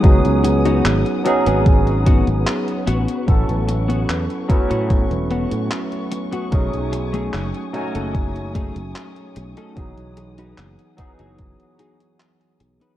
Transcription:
<<
  \new Staff \with { instrumentName = "String section" } { \time 4/4 \key a \lydian \tempo 4 = 74 << { dis'''2.~ dis'''8 cis'''8~ | cis'''1 | dis'''1~ | dis'''1 | } \\ { <b' fis''>1~ | <b' fis''>1 | <a gis''>1 | <gis' fis''>1 | } >> }
  \new Staff \with { instrumentName = "Clean electric guitar" } { \time 4/4 \key a \lydian r8. <b dis' fis'>16 r8. <b dis' gis'>16 r8 <b dis' fis'>16 r8. <b cis' fis'>8~ | <b cis' fis'>16 r8 <b cis' fis'>16 r8. <b cis' fis'>16 r8 <b cis' fis'>16 r4 <b cis' fis'>16 | r8. <a cis' dis' gis'>16 r8. <a cis' dis' a'>16 r8 <a cis' dis' gis'>16 r4 <a cis' dis' a'>16 | r8. <dis' fis' b'>16 r8. <dis' fis' gis'>16 r8 <dis' fis' gis'>16 r4 <dis' fis' b'>16 | }
  \new Staff \with { instrumentName = "Tine electric piano" } { \time 4/4 \key a \lydian <fis b cis' dis' gis'>4. <fis b cis' dis' gis'>2 r8 | <fis b cis' e' a'>4. <fis a b cis' e'>2~ <fis a b cis' e'>8 | <fis a cis' dis' gis'>4. <fis a cis' dis' gis''>2~ <fis a cis' dis' gis''>8 | <e fis b dis' gis'>4. <e fis b dis' gis'>2~ <e fis b dis' gis'>8 | }
  \new Staff \with { instrumentName = "Fretless electric bass" } { \clef bass \time 4/4 \key a \lydian cis,16 cis,8. gis,,16 r8 gis,,4 gis,,16 r8 a,,16 r16 | a,,16 a,,8. e,16 r8 a,8 e,,8 a,16 r4 | b,,16 b,,8. fis,,16 r8 fis,,4 fis,,16 r8 b,,16 r16 | b,,16 b,,8. fis,,16 r8 fis,,8 r4 r16 b,,16 r16 | }
  \new DrumStaff \with { instrumentName = "Drums" } \drummode { \time 4/4 <hh bd>16 hh16 hh16 hh16 <hc hh>16 hh16 hh16 hh16 <hh bd>16 hh16 <hh bd>16 hh16 <hc hh>16 hh16 hh16 hh16 | <hh bd>16 hh16 hh16 hh16 <hc hh>16 hh16 <hh bd>16 hh16 <hh bd>16 hh16 hh16 hh16 <hc hh>16 hh16 hh16 hh16 | <hh bd>16 hh16 hh16 hh16 <hc hh>16 hh16 hh16 hh16 <hh bd>16 hh16 <hh bd>16 hh16 <hc hh>16 hh16 hh16 hh16 | <hh bd>16 hh16 hh16 hh16 <hc hh>16 hh16 <hh bd>16 hh16 <hh bd>16 hh16 hh16 hh16 <hc hh>16 hh16 hh16 hh16 | }
>>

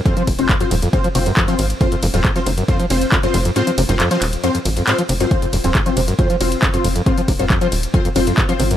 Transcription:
<<
  \new Staff \with { instrumentName = "Synth stab" } { \time 4/4 \key f \phrygian \tempo 4 = 137 <c' f' c''>8 r16 <c' f' c''>16 r16 <c' f' c''>16 r8 <c' f' c''>16 r16 <c' f' c''>8. <c' f' c''>8 r16 | <c' f' c''>8 r16 <c' f' c''>16 r16 <c' f' c''>16 r8 <c' f' c''>16 r16 <c' f' c''>8. <c' f' c''>8 r16 | <c' f' c''>8 r16 <c' f' c''>16 r16 <c' f' c''>16 r8 <c' f' c''>16 r8. <c' f' c''>16 r8 <c' f' c''>16 | <c' f' c''>8 r16 <c' f' c''>16 r16 <c' f' c''>16 r8 <c' f' c''>16 r16 <c' f' c''>8. <c' f' c''>8 r16 |
<c' f' c''>8 r16 <c' f' c''>16 r16 <c' f' c''>16 r8 <c' f' c''>16 r16 <c' f' c''>8. <c' f' c''>8 r16 | }
  \new Staff \with { instrumentName = "Acid bass" } { \clef bass \time 4/4 \key f \phrygian f,16 f16 r8 f,16 f,16 f,16 f,16 aes,16 f16 c16 ges,16 f,16 f16 r8 | f,16 f,16 f,16 f,16 aes,16 f16 c16 ges,16 f,16 f16 r8 f,16 f,16 f,16 f,16 | aes,16 f16 c16 ges,16 f,16 f16 r8 f,16 f,16 f,16 f,16 aes,16 f16 c16 ges,16 | f,16 f,16 f,16 f,16 aes,16 f16 c16 ges,16 f,16 f16 r8 f,16 f,16 f,16 f,16 |
aes,16 f16 c16 ges,16 f,16 f16 r8 f,16 f,16 f,16 f,16 aes,16 f16 c16 ges,16 | }
  \new Staff \with { instrumentName = "Analog synth bass" } { \clef bass \time 4/4 \key f \phrygian r8 f,,16 f,,16 r8 ees,,16 r8. f,,16 r8. aes,,16 r16 | r8 f,,16 ees,,16 r8 f,,16 r8. f,,16 r8. f,,16 r16 | r8 f,,16 f,,16 r8 ees,,16 r8. aes,,16 r8. f,,16 r16 | r8 f,,16 ees,,16 r8 f,,16 r8. f,,16 r8. f,,16 r16 |
r8 f,,16 f,,16 r8 ees,,16 r8. f,,16 r8. aes,,16 r16 | }
  \new DrumStaff \with { instrumentName = "Drums" } \drummode { \time 4/4 <hh bd>16 hh16 <hho bd cymr>16 hh16 <hc hh bd>16 hh16 <hho cymr>16 hh16 <hh bd>16 hh16 <hho cymr>16 hh16 <hc hh bd>16 hh16 <hho cymr>16 hh16 | <hh bd>16 hh16 <hho cymr>16 hh16 <hc hh bd>16 hh16 <hho cymr>16 hh16 <hh bd>16 hh16 <hho cymr>16 hh16 <hc hh bd>16 hh16 <hho cymr>16 hh16 | hh16 hh16 <hho cymr>16 hh16 <hc hh>16 hh16 <hc hho cymr>16 hh16 hh16 hh16 <hho cymr>16 hh16 <hc hh>16 hh16 <hho cymr>16 hh16 | <hh bd>16 hh16 <hho cymr>16 hh16 <hc hh bd>16 hh16 <hho cymr>16 hh16 <hh bd>16 hh16 <hho cymr>16 hh16 <hc hh bd>16 hh16 <hho cymr>16 hh16 |
<hh bd>16 hh16 <hho bd cymr>16 hh16 <hc hh bd>16 hh16 <hho cymr>16 hh16 <hh bd>16 hh16 <hho cymr>16 hh16 <hc hh bd>16 hh16 <hho cymr>16 hh16 | }
>>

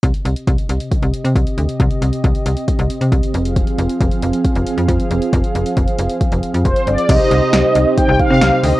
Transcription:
<<
  \new Staff \with { instrumentName = "Analog polysynth" } { \time 4/4 \key c \minor \tempo 4 = 136 r1 | r1 | r1 | r2. c''8 d''8 |
ees''2 g''8 f''4 ees''8 | }
  \new Staff \with { instrumentName = "Analog polysynth" } { \time 4/4 \key c \minor r1 | r1 | r1 | r1 |
<ees' g' c''>1 | }
  \new Staff \with { instrumentName = "Analog synth pad" } { \time 4/4 \key c \minor << { <c g' ees''>1~ | <c g' ees''>2.~ <c g' ees''>8 <f aes' f''>8~ | <f aes' f''>1~ | <f aes' f''>1 |
<c ees' g'>1 | } \\ { c'1~ | c'1~ | c'1~ | c'1 |
c'1 | } >> }
  \new Staff \with { instrumentName = "FM bass" } { \clef bass \time 4/4 \key c \minor c,16 r16 c,16 r16 c,16 r16 c,16 r8 c,16 r16 c16 c,16 r16 d,16 r16 | c,16 r16 c,16 r16 c,16 r16 c,16 r8 c,16 r16 c16 c,16 r16 f,,8~ | f,,16 r16 f,,16 r16 f,,16 r16 f,,16 r8 f,,16 r16 f,16 f,16 r16 f,,16 r16 | f,,16 r16 f,,16 r16 f,,16 r16 f,,16 r8 f,,16 r16 f,16 f,,16 r16 g,,16 r16 |
c,16 r16 c,16 r16 c,16 r16 c,16 r8 c,16 r16 c16 c,16 r16 d,16 r16 | }
  \new DrumStaff \with { instrumentName = "Drums" } \drummode { \time 4/4 <hh bd>16 hh16 hh16 hh16 <hh bd>16 hh16 hh16 hh16 <hh bd>16 hh16 hh16 hh16 <hh bd>16 hh16 hh16 hh16 | <hh bd>16 hh16 hh16 hh16 <hh bd>16 hh16 hh16 hh16 <hh bd>16 hh16 hh16 hh16 <hh bd>16 hh16 hh16 hh16 | <hh bd>16 hh16 hh16 hh16 <hh bd>16 hh16 hh16 hh16 <hh bd>16 hh16 hh16 hh16 <hh bd>16 hh16 hh16 hh16 | <hh bd>16 hh16 hh16 hh16 <hh bd>16 hh16 hh16 hh16 <hh bd>16 hh16 hh16 hh16 <hh bd>16 hh16 hh16 hh16 |
<cymc hh bd>8 hh8 <hh sn>8 hh8 <hh bd>8 <hh bd>8 <hh sn>8 hho8 | }
>>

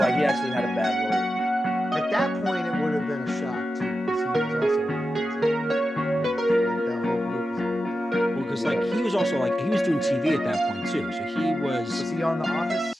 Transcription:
<<
  \new Staff \with { instrumentName = "Synth keys" } { \time 4/4 \key fis \major \tempo 4 = 111 fis''8 gis''4 fis''8 fis''4. dis''8 | cis''8 fis''4 r2 fis'8 | ais'8 gis'4 gis'8 ais'8 cis''4 b'16 ais'16~ | ais'2. ais'4 |
ais'8 b'8 cis''4 cis''4 dis''8 eis''8~ | eis''2 r4 eis''8 e''8 | }
  \new Staff \with { instrumentName = "Clean electric guitar" } { \time 4/4 \key fis \major <fis ais cis' fis'>8 <ais cis' fis'>8 <fis ais cis' fis'>8 <ais cis' fis'>8 <fis ais cis' fis'>8 <ais cis' fis'>8 <fis ais cis' fis'>8 <ais cis' fis'>8 | <fis ais cis' fis'>8 <ais cis' fis'>8 <fis ais cis' fis'>8 <ais cis' fis'>8 <fis ais cis' fis'>8 <ais cis' fis'>8 <fis ais cis' fis'>8 <ais cis' fis'>8 | <dis ais cis' fis'>8 <ais cis' fis'>8 <dis ais cis' fis'>8 <ais cis' fis'>8 <dis ais cis' fis'>8 <ais cis' fis'>8 <dis ais cis' fis'>8 <ais cis' fis'>8 | <fis ais cis' eis'>8 <ais cis' eis'>8 <fis ais cis' eis'>8 <ais cis' eis'>8 <fis ais cis' eis'>8 <ais cis' eis'>8 <fis ais cis' eis'>8 <ais cis' eis'>8 |
<fis ais cis' eis'>8 <ais cis' eis'>8 <fis ais cis' eis'>8 <ais cis' eis'>8 <fis ais cis' eis'>8 <ais cis' eis'>8 <fis ais cis' eis'>8 <ais cis' eis'>8 | <fis ais cis' eis'>8 <ais cis' eis'>8 <fis ais cis' eis'>8 <ais cis' eis'>8 <fis ais cis' eis'>8 <ais cis' eis'>8 <fis ais cis' eis'>8 <ais cis' eis'>8 | }
>>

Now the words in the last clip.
like he actually had a bad role. at that point, it would have been a shock too, because he was also on a crazy wave. Like that whole group was on a wave. Well, because like he was also like he was doing TV at that point too. So he was Was he on The Office?